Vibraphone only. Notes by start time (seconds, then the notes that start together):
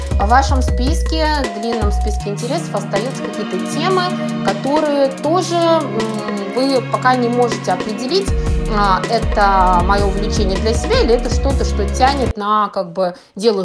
0.12 D#5
0.68 B4
1.25 D#5
1.44 F5
1.63 F#5
8.28 A#4
8.85 C#5
9.22 D#5
9.80 A#4
10.37 C#5
10.56 D#5
10.74 F#5
11.31 B4
11.88 C#5
12.27 D#5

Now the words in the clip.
В вашем списке, длинном списке интересов остаются какие-то темы, которые тоже вы пока не можете определить, а, это мое увлечение для себя или это что-то, что тянет на как бы дело